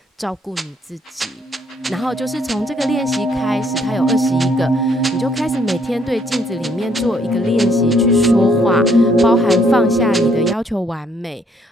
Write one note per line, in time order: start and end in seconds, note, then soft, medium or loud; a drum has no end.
0.57 5.68 C4 medium
0.57 cabasa soft
0.84 10.53 C5 medium
0.84 7.10 D#5 medium
0.93 7.74 A#5 medium
1.04 7.22 G5 medium
1.21 cabasa soft
1.53 cabasa soft
1.85 cabasa soft
2.49 cabasa soft
2.81 cabasa soft
3.13 cabasa soft
3.76 cabasa soft
4.08 cabasa soft
4.41 cabasa soft
5.04 cabasa soft
5.36 cabasa soft
5.68 10.53 A#3 medium
5.68 cabasa soft
5.87 10.53 F4 medium
5.87 10.53 C#5 medium
6.00 10.53 G#4 medium
6.32 cabasa soft
6.64 cabasa soft
6.96 cabasa soft
7.59 cabasa soft
7.91 cabasa soft
8.23 cabasa soft
8.87 cabasa soft
9.19 cabasa soft
9.50 cabasa soft
10.14 cabasa soft
10.47 cabasa soft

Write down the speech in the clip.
照顾你自己。然后就是从这个练习开始，它有二十一个，你就开始每天对镜子里面做一个练习，去说话，包含放下你的要求完美，